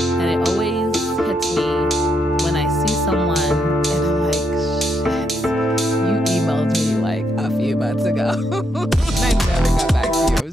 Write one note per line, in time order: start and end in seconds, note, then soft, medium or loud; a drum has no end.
0.00 1.14 F3 medium
0.00 0.44 C4 medium
0.00 1.14 C4 medium
0.00 0.44 F4 medium
0.00 5.05 F4 medium
0.00 0.44 A4 medium
0.00 6.99 A4 medium
0.00 8.88 A4 medium
0.00 2.75 C5 medium
0.00 5.01 F5 medium
0.00 6.99 A5 medium
0.46 0.55 C4 medium
0.46 0.55 F4 medium
0.46 0.55 A4 medium
0.46 open hi-hat loud
0.94 1.09 C4 medium
0.94 1.09 F4 medium
0.94 1.09 A4 medium
0.94 open hi-hat medium
1.18 5.02 D3 medium
1.18 1.28 D4 medium
1.18 5.02 D4 medium
1.18 1.28 F4 medium
1.18 1.28 A4 medium
1.42 open hi-hat loud
1.57 3.09 D4 medium
1.57 3.09 F4 medium
1.57 3.09 A4 medium
1.91 open hi-hat medium
2.28 6.32 D5 medium
2.39 open hi-hat medium
2.88 open hi-hat medium
3.12 3.21 D4 medium
3.12 3.21 F4 medium
3.12 3.21 A4 medium
3.36 open hi-hat medium
3.50 5.03 D4 medium
3.50 5.03 F4 medium
3.50 5.03 A4 medium
3.84 open hi-hat medium
4.33 open hi-hat loud
4.81 open hi-hat medium
5.05 8.89 A3 medium
5.05 5.15 C4 medium
5.05 5.15 E4 medium
5.05 6.99 E4 medium
5.05 5.15 A4 medium
5.05 8.89 C5 medium
5.05 6.97 E5 medium
5.29 6.99 C5 medium
5.29 open hi-hat medium
5.44 6.97 C4 medium
5.44 6.97 E4 medium
5.44 6.97 A4 medium
5.78 open hi-hat medium
6.26 open hi-hat medium
6.75 open hi-hat medium
6.99 8.91 D5 medium
8.92 9.04 E1 loud
8.92 10.40 E4 medium
8.92 10.40 E5 medium
8.92 10.40 G5 medium
8.92 10.40 B5 medium
8.92 kick loud
8.92 closed hi-hat medium
8.92 crash loud
8.92 impact medium
8.92 shaker medium
9.05 10.40 G4 medium
9.05 shaker soft
9.17 10.40 B4 medium
9.17 open hi-hat loud
9.31 9.77 E1 medium
9.31 10.40 G5 loud
9.31 closed hi-hat medium
9.31 shaker medium
9.41 kick loud
9.41 clap loud
9.41 closed hi-hat medium
9.41 shaker medium
9.55 shaker soft
9.65 cross-stick medium
9.65 open hi-hat loud
9.79 closed hi-hat medium
9.79 shaker medium
9.89 kick loud
9.89 closed hi-hat medium
9.89 shaker medium
10.03 cross-stick medium
10.03 shaker soft
10.13 open hi-hat loud
10.28 10.40 E1 loud
10.28 closed hi-hat medium
10.28 shaker medium